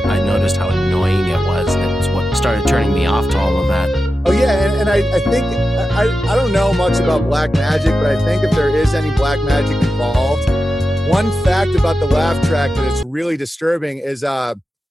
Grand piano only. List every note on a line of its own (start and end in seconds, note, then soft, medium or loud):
0.04 1.08 A#3 medium
0.04 1.08 C#4 medium
0.04 1.08 F#4 medium
0.04 1.08 C#5 medium
1.67 2.45 A#3 medium
1.67 2.45 C#4 medium
1.67 2.45 F#4 medium
1.67 2.45 D#5 medium
2.65 3.59 C#3 medium
2.65 3.69 G#3 medium
2.65 3.69 C#4 medium
2.65 3.69 F4 medium
2.65 3.69 F5 medium
4.27 5.06 G#3 medium
4.27 5.06 C#4 medium
4.27 5.06 F4 medium
4.27 5.06 C#5 medium
5.25 6.20 A#2 medium
5.25 6.30 A#3 medium
5.25 6.30 C#4 medium
5.25 6.30 F4 medium
5.25 6.30 C#5 medium
6.88 7.67 A#3 medium
6.88 7.67 C#4 medium
6.88 7.67 F4 medium
6.88 6.95 C5 medium
6.95 7.70 C#5 medium
7.86 8.80 G#2 medium
7.86 8.91 G#3 medium
7.86 8.91 C4 medium
7.86 8.91 D#4 medium
7.86 8.91 C5 medium
9.49 10.27 G#3 medium
9.49 10.28 C4 medium
9.49 10.28 D#4 medium
9.49 10.28 C5 medium
10.47 11.51 A#3 medium
10.47 11.52 C#4 medium
10.47 11.52 F#4 medium
10.47 11.52 C#5 medium
12.10 12.89 A#3 medium
12.10 12.89 C#4 medium
12.10 12.89 F#4 medium
12.10 12.89 C#5 medium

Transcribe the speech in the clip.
I noticed how annoying it was, and it's what started turning me off to all of that. Oh yeah, and, and I, I think I, I don't know much about black magic, but I think if there is any black magic involved, one fact about the laugh track that it's really disturbing is uh